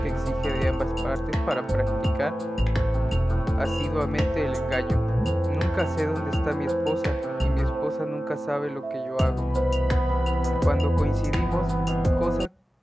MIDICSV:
0, 0, Header, 1, 6, 480
1, 0, Start_track
1, 0, Key_signature, 0, "major"
1, 0, Tempo, 714286
1, 417, Time_signature, 4, 2, 24, 8
1, 8368, End_track
2, 0, Start_track
2, 0, Title_t, "Celesta"
2, 0, Program_c, 0, 8
2, 0, Control_c, 0, 64, 127
2, 0, Note_on_c, 0, 72, 93
2, 174, Note_off_c, 0, 72, 0
2, 174, Note_on_c, 0, 72, 65
2, 312, Note_off_c, 0, 72, 0
2, 1135, Note_on_c, 0, 72, 86
2, 1364, Note_off_c, 0, 72, 0
2, 1854, Note_on_c, 0, 72, 66
2, 1993, Note_off_c, 0, 72, 0
2, 2347, Control_c, 0, 64, 0
2, 2473, Control_c, 0, 64, 127
2, 2808, Note_on_c, 0, 72, 88
2, 3041, Note_off_c, 0, 72, 0
2, 3532, Note_on_c, 0, 72, 70
2, 3672, Note_off_c, 0, 72, 0
2, 4485, Note_on_c, 0, 72, 105
2, 4719, Note_off_c, 0, 72, 0
2, 5212, Note_on_c, 0, 72, 75
2, 5351, Note_off_c, 0, 72, 0
2, 5934, Note_on_c, 0, 76, 67
2, 6164, Note_off_c, 0, 76, 0
2, 6187, Control_c, 0, 64, 0
2, 6319, Control_c, 0, 64, 127
2, 6421, Note_on_c, 0, 72, 103
2, 6647, Note_off_c, 0, 72, 0
2, 7139, Note_on_c, 0, 72, 77
2, 7275, Note_off_c, 0, 72, 0
2, 8100, Note_on_c, 0, 72, 91
2, 8327, Note_off_c, 0, 72, 0
2, 8368, End_track
3, 0, Start_track
3, 0, Title_t, "Analog synth pad"
3, 0, Program_c, 1, 89
3, 6177, Note_on_c, 1, 83, 95
3, 6178, Note_on_c, 1, 52, 81
3, 8078, Note_off_c, 1, 83, 0
3, 8091, Note_on_c, 1, 69, 93
3, 8368, Note_off_c, 1, 52, 0
3, 8368, Note_off_c, 1, 69, 0
3, 8368, End_track
4, 0, Start_track
4, 0, Title_t, "Hammered dulcimer"
4, 0, Program_c, 2, 15
4, 0, Note_on_c, 2, 45, 66
4, 0, Note_on_c, 2, 52, 69
4, 0, Note_on_c, 2, 57, 95
4, 0, Note_on_c, 2, 64, 64
4, 59, Note_on_c, 2, 48, 68
4, 91, Note_off_c, 2, 45, 0
4, 91, Note_off_c, 2, 52, 0
4, 177, Note_off_c, 2, 57, 0
4, 180, Note_on_c, 2, 57, 73
4, 299, Note_on_c, 2, 45, 91
4, 331, Note_off_c, 2, 48, 0
4, 409, Note_off_c, 2, 45, 0
4, 417, Note_on_c, 2, 45, 75
4, 536, Note_on_c, 2, 52, 69
4, 647, Note_off_c, 2, 45, 0
4, 655, Note_on_c, 2, 45, 63
4, 716, Note_off_c, 2, 64, 0
4, 891, Note_off_c, 2, 57, 0
4, 894, Note_on_c, 2, 57, 97
4, 1014, Note_on_c, 2, 48, 68
4, 1051, Note_off_c, 2, 45, 0
4, 1051, Note_off_c, 2, 52, 0
4, 1133, Note_off_c, 2, 57, 0
4, 1136, Note_on_c, 2, 57, 69
4, 1253, Note_on_c, 2, 45, 88
4, 1291, Note_off_c, 2, 48, 0
4, 1366, Note_off_c, 2, 45, 0
4, 1374, Note_on_c, 2, 45, 75
4, 1493, Note_on_c, 2, 52, 71
4, 1605, Note_off_c, 2, 45, 0
4, 1613, Note_on_c, 2, 45, 68
4, 1852, Note_off_c, 2, 57, 0
4, 1855, Note_on_c, 2, 57, 91
4, 1975, Note_on_c, 2, 48, 69
4, 2011, Note_off_c, 2, 45, 0
4, 2011, Note_off_c, 2, 52, 0
4, 2093, Note_off_c, 2, 57, 0
4, 2096, Note_on_c, 2, 57, 73
4, 2217, Note_on_c, 2, 45, 90
4, 2251, Note_off_c, 2, 48, 0
4, 2328, Note_off_c, 2, 45, 0
4, 2336, Note_on_c, 2, 45, 80
4, 2456, Note_on_c, 2, 52, 70
4, 2569, Note_off_c, 2, 45, 0
4, 2577, Note_on_c, 2, 45, 69
4, 2812, Note_off_c, 2, 57, 0
4, 2815, Note_on_c, 2, 57, 98
4, 2937, Note_on_c, 2, 48, 72
4, 2971, Note_off_c, 2, 45, 0
4, 2971, Note_off_c, 2, 52, 0
4, 3052, Note_off_c, 2, 57, 0
4, 3055, Note_on_c, 2, 57, 68
4, 3173, Note_on_c, 2, 45, 91
4, 3211, Note_off_c, 2, 48, 0
4, 3285, Note_off_c, 2, 45, 0
4, 3293, Note_on_c, 2, 45, 72
4, 3416, Note_on_c, 2, 52, 72
4, 3527, Note_off_c, 2, 45, 0
4, 3535, Note_on_c, 2, 45, 72
4, 3773, Note_off_c, 2, 57, 0
4, 3775, Note_on_c, 2, 57, 92
4, 3897, Note_on_c, 2, 48, 65
4, 3931, Note_off_c, 2, 45, 0
4, 3931, Note_off_c, 2, 52, 0
4, 4016, Note_off_c, 2, 57, 0
4, 4019, Note_on_c, 2, 57, 68
4, 4137, Note_on_c, 2, 45, 95
4, 4171, Note_off_c, 2, 48, 0
4, 4249, Note_off_c, 2, 45, 0
4, 4257, Note_on_c, 2, 45, 78
4, 4375, Note_on_c, 2, 52, 71
4, 4488, Note_off_c, 2, 45, 0
4, 4496, Note_on_c, 2, 45, 69
4, 4735, Note_off_c, 2, 57, 0
4, 4737, Note_on_c, 2, 57, 91
4, 4860, Note_on_c, 2, 48, 76
4, 4891, Note_off_c, 2, 45, 0
4, 4891, Note_off_c, 2, 52, 0
4, 4974, Note_off_c, 2, 57, 0
4, 4977, Note_on_c, 2, 57, 70
4, 5096, Note_on_c, 2, 45, 91
4, 5131, Note_off_c, 2, 48, 0
4, 6180, Note_on_c, 2, 47, 79
4, 6211, Note_off_c, 2, 45, 0
4, 6301, Note_on_c, 2, 52, 68
4, 6412, Note_off_c, 2, 47, 0
4, 6420, Note_on_c, 2, 47, 71
4, 6451, Note_off_c, 2, 52, 0
4, 6660, Note_on_c, 2, 59, 99
4, 6781, Note_on_c, 2, 48, 76
4, 6811, Note_off_c, 2, 47, 0
4, 6821, Note_off_c, 2, 59, 0
4, 6900, Note_on_c, 2, 59, 76
4, 7017, Note_on_c, 2, 47, 95
4, 7051, Note_off_c, 2, 48, 0
4, 7130, Note_off_c, 2, 47, 0
4, 7138, Note_on_c, 2, 47, 85
4, 7261, Note_on_c, 2, 52, 72
4, 7372, Note_off_c, 2, 47, 0
4, 7380, Note_on_c, 2, 47, 72
4, 7411, Note_off_c, 2, 52, 0
4, 7614, Note_off_c, 2, 59, 0
4, 7617, Note_on_c, 2, 59, 96
4, 7737, Note_on_c, 2, 48, 72
4, 7771, Note_off_c, 2, 47, 0
4, 7777, Note_off_c, 2, 59, 0
4, 7859, Note_on_c, 2, 59, 81
4, 7960, Note_off_c, 2, 57, 0
4, 7979, Note_on_c, 2, 47, 102
4, 8011, Note_off_c, 2, 48, 0
4, 8088, Note_off_c, 2, 47, 0
4, 8097, Note_on_c, 2, 47, 76
4, 8218, Note_on_c, 2, 52, 71
4, 8329, Note_off_c, 2, 47, 0
4, 8337, Note_on_c, 2, 47, 66
4, 8368, Note_off_c, 2, 47, 0
4, 8368, Note_off_c, 2, 52, 0
4, 8368, Note_off_c, 2, 59, 0
4, 8368, End_track
5, 0, Start_track
5, 0, Title_t, "Upright bass"
5, 0, Program_c, 3, 32
5, 0, Note_on_c, 3, 28, 75
5, 838, Note_off_c, 3, 28, 0
5, 1135, Note_on_c, 3, 31, 72
5, 1304, Note_off_c, 3, 31, 0
5, 1733, Note_on_c, 3, 33, 94
5, 2038, Note_off_c, 3, 33, 0
5, 2095, Note_on_c, 3, 28, 95
5, 2265, Note_off_c, 3, 28, 0
5, 2333, Note_on_c, 3, 29, 86
5, 3238, Note_off_c, 3, 29, 0
5, 3292, Note_on_c, 3, 33, 85
5, 3530, Note_off_c, 3, 33, 0
5, 3530, Note_on_c, 3, 41, 82
5, 4677, Note_off_c, 3, 41, 0
5, 4974, Note_on_c, 3, 36, 77
5, 5144, Note_off_c, 3, 36, 0
5, 6177, Note_on_c, 3, 36, 84
5, 7080, Note_off_c, 3, 36, 0
5, 7138, Note_on_c, 3, 40, 85
5, 7375, Note_on_c, 3, 31, 81
5, 7385, Note_off_c, 3, 40, 0
5, 8368, Note_off_c, 3, 31, 0
5, 8368, End_track
6, 0, Start_track
6, 0, Title_t, "Drums"
6, 57, Note_on_c, 9, 82, 27
6, 124, Note_off_c, 9, 82, 0
6, 174, Note_on_c, 9, 82, 77
6, 241, Note_off_c, 9, 82, 0
6, 292, Note_on_c, 9, 75, 73
6, 294, Note_on_c, 9, 82, 33
6, 333, Note_off_c, 9, 75, 0
6, 333, Note_on_c, 9, 75, 63
6, 362, Note_off_c, 9, 82, 0
6, 373, Note_off_c, 9, 75, 0
6, 373, Note_on_c, 9, 75, 48
6, 412, Note_off_c, 9, 75, 0
6, 412, Note_on_c, 9, 75, 38
6, 415, Note_on_c, 9, 36, 82
6, 415, Note_on_c, 9, 82, 37
6, 453, Note_off_c, 9, 75, 0
6, 453, Note_on_c, 9, 75, 34
6, 482, Note_off_c, 9, 36, 0
6, 482, Note_off_c, 9, 82, 0
6, 493, Note_off_c, 9, 75, 0
6, 493, Note_on_c, 9, 75, 26
6, 535, Note_on_c, 9, 82, 27
6, 560, Note_off_c, 9, 75, 0
6, 602, Note_off_c, 9, 82, 0
6, 652, Note_on_c, 9, 75, 76
6, 655, Note_on_c, 9, 82, 70
6, 720, Note_off_c, 9, 75, 0
6, 722, Note_off_c, 9, 82, 0
6, 777, Note_on_c, 9, 82, 30
6, 844, Note_off_c, 9, 82, 0
6, 893, Note_on_c, 9, 26, 87
6, 894, Note_on_c, 9, 36, 94
6, 896, Note_on_c, 9, 82, 39
6, 961, Note_off_c, 9, 26, 0
6, 961, Note_off_c, 9, 36, 0
6, 963, Note_off_c, 9, 82, 0
6, 1013, Note_on_c, 9, 75, 78
6, 1081, Note_off_c, 9, 75, 0
6, 1135, Note_on_c, 9, 82, 74
6, 1202, Note_off_c, 9, 82, 0
6, 1255, Note_on_c, 9, 82, 30
6, 1322, Note_off_c, 9, 82, 0
6, 1373, Note_on_c, 9, 36, 94
6, 1373, Note_on_c, 9, 75, 76
6, 1375, Note_on_c, 9, 82, 38
6, 1440, Note_off_c, 9, 75, 0
6, 1441, Note_off_c, 9, 36, 0
6, 1442, Note_off_c, 9, 82, 0
6, 1612, Note_on_c, 9, 82, 68
6, 1679, Note_off_c, 9, 82, 0
6, 1732, Note_on_c, 9, 75, 69
6, 1735, Note_on_c, 9, 82, 31
6, 1792, Note_on_c, 9, 26, 27
6, 1800, Note_off_c, 9, 75, 0
6, 1802, Note_off_c, 9, 82, 0
6, 1852, Note_off_c, 9, 26, 0
6, 1852, Note_on_c, 9, 26, 88
6, 1853, Note_on_c, 9, 36, 89
6, 1854, Note_on_c, 9, 82, 37
6, 1919, Note_off_c, 9, 26, 0
6, 1920, Note_off_c, 9, 36, 0
6, 1921, Note_off_c, 9, 82, 0
6, 1975, Note_on_c, 9, 82, 25
6, 2042, Note_off_c, 9, 82, 0
6, 2091, Note_on_c, 9, 75, 84
6, 2094, Note_on_c, 9, 82, 76
6, 2159, Note_off_c, 9, 75, 0
6, 2161, Note_off_c, 9, 82, 0
6, 2214, Note_on_c, 9, 82, 29
6, 2281, Note_off_c, 9, 82, 0
6, 2333, Note_on_c, 9, 36, 92
6, 2337, Note_on_c, 9, 82, 40
6, 2400, Note_off_c, 9, 36, 0
6, 2404, Note_off_c, 9, 82, 0
6, 2453, Note_on_c, 9, 75, 37
6, 2456, Note_on_c, 9, 82, 28
6, 2469, Note_off_c, 9, 75, 0
6, 2469, Note_on_c, 9, 75, 39
6, 2483, Note_off_c, 9, 75, 0
6, 2483, Note_on_c, 9, 75, 42
6, 2498, Note_off_c, 9, 75, 0
6, 2498, Note_on_c, 9, 75, 48
6, 2512, Note_off_c, 9, 75, 0
6, 2512, Note_on_c, 9, 75, 51
6, 2523, Note_off_c, 9, 82, 0
6, 2528, Note_off_c, 9, 75, 0
6, 2528, Note_on_c, 9, 75, 61
6, 2544, Note_off_c, 9, 75, 0
6, 2544, Note_on_c, 9, 75, 67
6, 2558, Note_off_c, 9, 75, 0
6, 2558, Note_on_c, 9, 75, 63
6, 2576, Note_on_c, 9, 82, 69
6, 2625, Note_off_c, 9, 75, 0
6, 2643, Note_off_c, 9, 82, 0
6, 2695, Note_on_c, 9, 82, 30
6, 2762, Note_off_c, 9, 82, 0
6, 2812, Note_on_c, 9, 36, 96
6, 2813, Note_on_c, 9, 26, 88
6, 2813, Note_on_c, 9, 75, 76
6, 2815, Note_on_c, 9, 82, 38
6, 2879, Note_off_c, 9, 36, 0
6, 2880, Note_off_c, 9, 26, 0
6, 2880, Note_off_c, 9, 75, 0
6, 2882, Note_off_c, 9, 82, 0
6, 3055, Note_on_c, 9, 82, 73
6, 3122, Note_off_c, 9, 82, 0
6, 3174, Note_on_c, 9, 75, 82
6, 3176, Note_on_c, 9, 82, 31
6, 3241, Note_off_c, 9, 75, 0
6, 3243, Note_off_c, 9, 82, 0
6, 3291, Note_on_c, 9, 36, 87
6, 3297, Note_on_c, 9, 82, 37
6, 3358, Note_off_c, 9, 36, 0
6, 3364, Note_off_c, 9, 82, 0
6, 3532, Note_on_c, 9, 75, 71
6, 3535, Note_on_c, 9, 82, 68
6, 3599, Note_off_c, 9, 75, 0
6, 3602, Note_off_c, 9, 82, 0
6, 3654, Note_on_c, 9, 82, 30
6, 3721, Note_off_c, 9, 82, 0
6, 3772, Note_on_c, 9, 26, 97
6, 3772, Note_on_c, 9, 36, 87
6, 3774, Note_on_c, 9, 82, 38
6, 3839, Note_off_c, 9, 26, 0
6, 3839, Note_off_c, 9, 36, 0
6, 3841, Note_off_c, 9, 82, 0
6, 3893, Note_on_c, 9, 75, 74
6, 3896, Note_on_c, 9, 82, 26
6, 3960, Note_off_c, 9, 75, 0
6, 3963, Note_off_c, 9, 82, 0
6, 4016, Note_on_c, 9, 82, 76
6, 4083, Note_off_c, 9, 82, 0
6, 4136, Note_on_c, 9, 82, 31
6, 4204, Note_off_c, 9, 82, 0
6, 4253, Note_on_c, 9, 36, 84
6, 4255, Note_on_c, 9, 75, 75
6, 4257, Note_on_c, 9, 82, 40
6, 4320, Note_off_c, 9, 36, 0
6, 4322, Note_off_c, 9, 75, 0
6, 4324, Note_off_c, 9, 82, 0
6, 4377, Note_on_c, 9, 82, 27
6, 4444, Note_off_c, 9, 82, 0
6, 4495, Note_on_c, 9, 82, 69
6, 4562, Note_off_c, 9, 82, 0
6, 4613, Note_on_c, 9, 75, 75
6, 4616, Note_on_c, 9, 82, 32
6, 4681, Note_off_c, 9, 75, 0
6, 4683, Note_off_c, 9, 82, 0
6, 4733, Note_on_c, 9, 26, 95
6, 4734, Note_on_c, 9, 36, 94
6, 4735, Note_on_c, 9, 82, 40
6, 4800, Note_off_c, 9, 26, 0
6, 4801, Note_off_c, 9, 36, 0
6, 4802, Note_off_c, 9, 82, 0
6, 4854, Note_on_c, 9, 82, 30
6, 4922, Note_off_c, 9, 82, 0
6, 4973, Note_on_c, 9, 75, 75
6, 4976, Note_on_c, 9, 82, 71
6, 5041, Note_off_c, 9, 75, 0
6, 5043, Note_off_c, 9, 82, 0
6, 5097, Note_on_c, 9, 82, 30
6, 5164, Note_off_c, 9, 82, 0
6, 6176, Note_on_c, 9, 46, 44
6, 6176, Note_on_c, 9, 75, 75
6, 6177, Note_on_c, 9, 36, 105
6, 6178, Note_on_c, 9, 82, 46
6, 6243, Note_off_c, 9, 46, 0
6, 6243, Note_off_c, 9, 75, 0
6, 6244, Note_off_c, 9, 36, 0
6, 6246, Note_off_c, 9, 82, 0
6, 6298, Note_on_c, 9, 82, 32
6, 6365, Note_off_c, 9, 82, 0
6, 6418, Note_on_c, 9, 82, 73
6, 6485, Note_off_c, 9, 82, 0
6, 6536, Note_on_c, 9, 46, 56
6, 6536, Note_on_c, 9, 75, 77
6, 6538, Note_on_c, 9, 82, 33
6, 6603, Note_off_c, 9, 46, 0
6, 6603, Note_off_c, 9, 75, 0
6, 6605, Note_off_c, 9, 82, 0
6, 6654, Note_on_c, 9, 26, 103
6, 6654, Note_on_c, 9, 46, 46
6, 6657, Note_on_c, 9, 36, 110
6, 6657, Note_on_c, 9, 82, 42
6, 6721, Note_off_c, 9, 26, 0
6, 6721, Note_off_c, 9, 46, 0
6, 6724, Note_off_c, 9, 36, 0
6, 6724, Note_off_c, 9, 82, 0
6, 6895, Note_on_c, 9, 75, 77
6, 6898, Note_on_c, 9, 82, 76
6, 6963, Note_off_c, 9, 75, 0
6, 6965, Note_off_c, 9, 82, 0
6, 7017, Note_on_c, 9, 46, 57
6, 7020, Note_on_c, 9, 82, 33
6, 7085, Note_off_c, 9, 46, 0
6, 7087, Note_off_c, 9, 82, 0
6, 7136, Note_on_c, 9, 36, 103
6, 7137, Note_on_c, 9, 46, 46
6, 7140, Note_on_c, 9, 82, 46
6, 7204, Note_off_c, 9, 36, 0
6, 7205, Note_off_c, 9, 46, 0
6, 7207, Note_off_c, 9, 82, 0
6, 7257, Note_on_c, 9, 75, 76
6, 7324, Note_off_c, 9, 75, 0
6, 7378, Note_on_c, 9, 82, 73
6, 7445, Note_off_c, 9, 82, 0
6, 7499, Note_on_c, 9, 82, 33
6, 7556, Note_on_c, 9, 46, 53
6, 7566, Note_off_c, 9, 82, 0
6, 7616, Note_off_c, 9, 46, 0
6, 7616, Note_on_c, 9, 26, 106
6, 7616, Note_on_c, 9, 46, 44
6, 7616, Note_on_c, 9, 75, 74
6, 7617, Note_on_c, 9, 36, 109
6, 7618, Note_on_c, 9, 82, 42
6, 7683, Note_off_c, 9, 26, 0
6, 7683, Note_off_c, 9, 46, 0
6, 7683, Note_off_c, 9, 75, 0
6, 7684, Note_off_c, 9, 36, 0
6, 7686, Note_off_c, 9, 82, 0
6, 7739, Note_on_c, 9, 82, 30
6, 7806, Note_off_c, 9, 82, 0
6, 7857, Note_on_c, 9, 82, 81
6, 7924, Note_off_c, 9, 82, 0
6, 7976, Note_on_c, 9, 46, 64
6, 7976, Note_on_c, 9, 75, 83
6, 7979, Note_on_c, 9, 82, 35
6, 8044, Note_off_c, 9, 46, 0
6, 8044, Note_off_c, 9, 75, 0
6, 8046, Note_off_c, 9, 82, 0
6, 8095, Note_on_c, 9, 46, 44
6, 8097, Note_on_c, 9, 36, 111
6, 8097, Note_on_c, 9, 82, 47
6, 8162, Note_off_c, 9, 46, 0
6, 8164, Note_off_c, 9, 36, 0
6, 8165, Note_off_c, 9, 82, 0
6, 8217, Note_on_c, 9, 82, 33
6, 8284, Note_off_c, 9, 82, 0
6, 8334, Note_on_c, 9, 75, 77
6, 8336, Note_on_c, 9, 82, 73
6, 8368, Note_off_c, 9, 75, 0
6, 8368, Note_off_c, 9, 82, 0
6, 8368, End_track
0, 0, End_of_file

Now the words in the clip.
que exige de ambas partes para practicar asiduamente el engaño. Nunca sé dónde está mi esposa, y mi esposa nunca sabe lo que yo hago. Cuando coincidimos, cosa